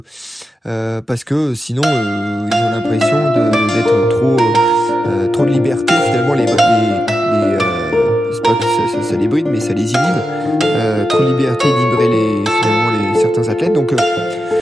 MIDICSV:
0, 0, Header, 1, 3, 480
1, 0, Start_track
1, 0, Key_signature, -2, "major"
1, 0, Tempo, 507185
1, 444, Time_signature, 4, 2, 24, 8
1, 13817, End_track
2, 0, Start_track
2, 0, Title_t, "Mandolin"
2, 0, Program_c, 0, 25
2, 1732, Note_on_c, 0, 77, 90
2, 2369, Note_off_c, 0, 77, 0
2, 2380, Note_on_c, 0, 77, 84
2, 2820, Note_off_c, 0, 77, 0
2, 2850, Note_on_c, 0, 76, 73
2, 3339, Note_off_c, 0, 76, 0
2, 3343, Note_on_c, 0, 74, 78
2, 4144, Note_off_c, 0, 74, 0
2, 4148, Note_on_c, 0, 70, 67
2, 4288, Note_off_c, 0, 70, 0
2, 4306, Note_on_c, 0, 70, 71
2, 4745, Note_off_c, 0, 70, 0
2, 5566, Note_on_c, 0, 77, 102
2, 6172, Note_off_c, 0, 77, 0
2, 6231, Note_on_c, 0, 77, 101
2, 6669, Note_off_c, 0, 77, 0
2, 6701, Note_on_c, 0, 76, 79
2, 7188, Note_off_c, 0, 76, 0
2, 7192, Note_on_c, 0, 74, 81
2, 7990, Note_off_c, 0, 74, 0
2, 7994, Note_on_c, 0, 70, 75
2, 8041, Note_off_c, 0, 70, 0
2, 8154, Note_on_c, 0, 70, 69
2, 8591, Note_off_c, 0, 70, 0
2, 9409, Note_on_c, 0, 77, 86
2, 10026, Note_off_c, 0, 77, 0
2, 10038, Note_on_c, 0, 77, 91
2, 10504, Note_on_c, 0, 75, 76
2, 10539, Note_off_c, 0, 77, 0
2, 10977, Note_off_c, 0, 75, 0
2, 10981, Note_on_c, 0, 73, 85
2, 11788, Note_off_c, 0, 73, 0
2, 11791, Note_on_c, 0, 69, 76
2, 11938, Note_off_c, 0, 69, 0
2, 11949, Note_on_c, 0, 69, 78
2, 12402, Note_off_c, 0, 69, 0
2, 13231, Note_on_c, 0, 77, 101
2, 13817, Note_off_c, 0, 77, 0
2, 13817, End_track
3, 0, Start_track
3, 0, Title_t, "Steel-string acoustic guitar"
3, 0, Program_c, 1, 25
3, 2366, Note_on_c, 1, 46, 58
3, 2376, Note_on_c, 1, 65, 55
3, 2692, Note_on_c, 1, 62, 51
3, 2814, Note_off_c, 1, 46, 0
3, 2845, Note_on_c, 1, 46, 68
3, 2846, Note_off_c, 1, 65, 0
3, 2850, Note_on_c, 1, 65, 51
3, 3172, Note_off_c, 1, 62, 0
3, 3175, Note_on_c, 1, 62, 48
3, 3294, Note_off_c, 1, 46, 0
3, 3321, Note_off_c, 1, 65, 0
3, 3321, Note_on_c, 1, 46, 57
3, 3325, Note_off_c, 1, 62, 0
3, 3325, Note_on_c, 1, 62, 47
3, 3487, Note_off_c, 1, 62, 0
3, 3487, Note_on_c, 1, 65, 46
3, 3648, Note_on_c, 1, 70, 63
3, 3772, Note_off_c, 1, 46, 0
3, 3813, Note_on_c, 1, 46, 72
3, 4128, Note_off_c, 1, 65, 0
3, 4138, Note_on_c, 1, 65, 49
3, 4259, Note_off_c, 1, 46, 0
3, 4296, Note_off_c, 1, 65, 0
3, 4296, Note_on_c, 1, 46, 67
3, 4300, Note_on_c, 1, 65, 58
3, 4625, Note_on_c, 1, 62, 49
3, 4741, Note_off_c, 1, 46, 0
3, 4774, Note_on_c, 1, 46, 74
3, 4777, Note_off_c, 1, 65, 0
3, 4781, Note_on_c, 1, 65, 56
3, 5096, Note_off_c, 1, 62, 0
3, 5100, Note_on_c, 1, 62, 59
3, 5220, Note_off_c, 1, 46, 0
3, 5248, Note_on_c, 1, 46, 54
3, 5251, Note_off_c, 1, 65, 0
3, 5255, Note_on_c, 1, 65, 52
3, 5567, Note_off_c, 1, 70, 0
3, 5571, Note_on_c, 1, 67, 69
3, 5639, Note_off_c, 1, 67, 0
3, 5639, Note_on_c, 1, 70, 54
3, 5698, Note_off_c, 1, 46, 0
3, 5726, Note_on_c, 1, 46, 63
3, 6046, Note_off_c, 1, 65, 0
3, 6050, Note_off_c, 1, 62, 0
3, 6050, Note_on_c, 1, 62, 58
3, 6123, Note_off_c, 1, 62, 0
3, 6123, Note_on_c, 1, 65, 48
3, 6177, Note_off_c, 1, 46, 0
3, 6204, Note_off_c, 1, 65, 0
3, 6206, Note_off_c, 1, 70, 0
3, 6207, Note_on_c, 1, 46, 69
3, 6215, Note_on_c, 1, 65, 54
3, 6532, Note_on_c, 1, 62, 53
3, 6658, Note_off_c, 1, 46, 0
3, 6694, Note_on_c, 1, 46, 75
3, 6695, Note_off_c, 1, 65, 0
3, 6699, Note_on_c, 1, 65, 54
3, 7018, Note_off_c, 1, 62, 0
3, 7022, Note_on_c, 1, 62, 58
3, 7142, Note_off_c, 1, 46, 0
3, 7171, Note_on_c, 1, 46, 59
3, 7176, Note_off_c, 1, 65, 0
3, 7179, Note_on_c, 1, 65, 49
3, 7501, Note_on_c, 1, 70, 64
3, 7621, Note_off_c, 1, 46, 0
3, 7648, Note_on_c, 1, 46, 62
3, 7978, Note_off_c, 1, 65, 0
3, 7982, Note_on_c, 1, 65, 53
3, 8099, Note_off_c, 1, 46, 0
3, 8119, Note_off_c, 1, 70, 0
3, 8120, Note_off_c, 1, 62, 0
3, 8132, Note_on_c, 1, 46, 68
3, 8135, Note_off_c, 1, 65, 0
3, 8139, Note_on_c, 1, 65, 55
3, 8455, Note_on_c, 1, 62, 53
3, 8581, Note_off_c, 1, 46, 0
3, 8605, Note_on_c, 1, 46, 61
3, 8609, Note_off_c, 1, 65, 0
3, 8613, Note_on_c, 1, 65, 51
3, 8935, Note_off_c, 1, 62, 0
3, 8948, Note_on_c, 1, 62, 50
3, 9058, Note_off_c, 1, 46, 0
3, 9098, Note_on_c, 1, 46, 54
3, 9101, Note_off_c, 1, 65, 0
3, 9105, Note_on_c, 1, 65, 46
3, 9413, Note_on_c, 1, 67, 58
3, 9500, Note_off_c, 1, 67, 0
3, 9500, Note_on_c, 1, 70, 51
3, 9544, Note_off_c, 1, 46, 0
3, 9583, Note_on_c, 1, 50, 61
3, 9888, Note_off_c, 1, 50, 0
3, 9892, Note_on_c, 1, 51, 55
3, 10041, Note_off_c, 1, 62, 0
3, 10048, Note_on_c, 1, 53, 71
3, 10051, Note_off_c, 1, 70, 0
3, 10052, Note_off_c, 1, 51, 0
3, 10054, Note_on_c, 1, 69, 54
3, 10379, Note_off_c, 1, 65, 0
3, 10383, Note_on_c, 1, 65, 51
3, 10498, Note_off_c, 1, 53, 0
3, 10532, Note_on_c, 1, 53, 70
3, 10535, Note_off_c, 1, 69, 0
3, 10539, Note_on_c, 1, 69, 61
3, 10852, Note_off_c, 1, 65, 0
3, 10856, Note_on_c, 1, 65, 48
3, 10979, Note_off_c, 1, 53, 0
3, 11004, Note_on_c, 1, 53, 53
3, 11010, Note_off_c, 1, 69, 0
3, 11013, Note_on_c, 1, 69, 58
3, 11319, Note_off_c, 1, 69, 0
3, 11330, Note_on_c, 1, 69, 64
3, 11454, Note_off_c, 1, 53, 0
3, 11478, Note_on_c, 1, 53, 67
3, 11797, Note_off_c, 1, 65, 0
3, 11809, Note_on_c, 1, 65, 48
3, 11930, Note_off_c, 1, 53, 0
3, 11949, Note_off_c, 1, 65, 0
3, 11949, Note_off_c, 1, 69, 0
3, 11965, Note_on_c, 1, 53, 68
3, 11971, Note_on_c, 1, 65, 56
3, 12288, Note_off_c, 1, 65, 0
3, 12300, Note_on_c, 1, 65, 58
3, 12412, Note_off_c, 1, 53, 0
3, 12443, Note_on_c, 1, 53, 67
3, 12449, Note_on_c, 1, 69, 62
3, 12762, Note_off_c, 1, 65, 0
3, 12773, Note_on_c, 1, 65, 55
3, 12890, Note_off_c, 1, 53, 0
3, 12919, Note_off_c, 1, 69, 0
3, 12926, Note_on_c, 1, 53, 58
3, 12931, Note_on_c, 1, 69, 52
3, 13245, Note_off_c, 1, 69, 0
3, 13258, Note_on_c, 1, 69, 60
3, 13371, Note_off_c, 1, 53, 0
3, 13409, Note_on_c, 1, 53, 68
3, 13720, Note_off_c, 1, 69, 0
3, 13731, Note_on_c, 1, 69, 55
3, 13817, Note_off_c, 1, 53, 0
3, 13817, Note_off_c, 1, 65, 0
3, 13817, Note_off_c, 1, 69, 0
3, 13817, End_track
0, 0, End_of_file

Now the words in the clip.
parce que sinon ils ont l'impression d'être trop trop de liberté. Finalement les les les c'est pas que ça, ça, ça, les bride mais ça les inhibe. Trop de liberté inhiberait les finalement les certains athlètes. Donc